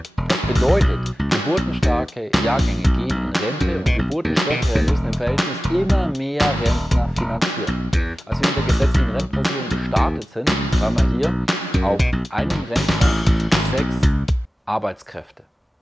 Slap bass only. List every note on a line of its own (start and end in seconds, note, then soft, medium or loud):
0.18 0.27 E1 medium
0.43 0.53 G#1 medium
0.56 0.65 A1 medium
0.68 0.78 A#1 medium
0.81 1.10 B1 loud
1.19 1.29 C#2 medium
1.57 1.77 B1 medium
1.83 2.02 D#2 loud
2.34 2.59 C#2 medium
2.59 2.78 A#1 loud
2.85 3.04 B1 medium
3.10 3.29 B1 loud
3.61 3.80 F#2 medium
3.86 3.96 B2 loud
3.99 4.09 B1 medium
4.25 4.34 D#2 medium
4.50 4.60 B2 medium
4.75 4.89 D#2 medium
4.88 5.17 E1 loud
5.27 5.36 F#1 medium
5.65 5.84 E1 medium
5.90 6.09 B1 loud
6.41 6.60 G#1 medium
6.66 6.85 D#1 medium
6.91 7.11 E1 loud
7.17 7.36 E1 loud
7.68 7.87 B1 medium
7.93 8.12 E2 loud
8.31 8.41 E1 medium
8.57 8.66 G#1 medium
8.69 8.79 A1 medium
8.82 8.92 A#1 medium
8.95 9.24 B1 loud
9.33 9.43 C#2 medium
9.71 9.90 B1 medium
9.96 10.16 D#2 medium
10.47 10.67 C#2 medium
10.73 10.92 A#1 medium
10.98 11.17 B1 loud
11.24 11.43 B1 medium
11.74 11.94 F#2 medium
11.99 12.09 B2 loud
12.13 12.22 B1 medium
12.38 12.48 C#2 medium
12.51 12.60 F#1 medium
12.76 12.86 G1 medium
12.89 12.98 G#1 medium
13.01 13.21 A1 loud
13.27 13.46 A1 loud
13.52 13.72 G#1 medium
13.78 13.97 B1 medium
14.03 14.22 C#2 loud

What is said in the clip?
Das bedeutet, geburtenstarke Jahrgänge gehen in Rente und geburtenschwächere müssen im Verhältnis immer mehr Rentner finanzieren. Als wir mit der gesetzlichen Rentenversicherung gestartet sind, waren wir hier auf einen Rentner sechs Arbeitskräfte.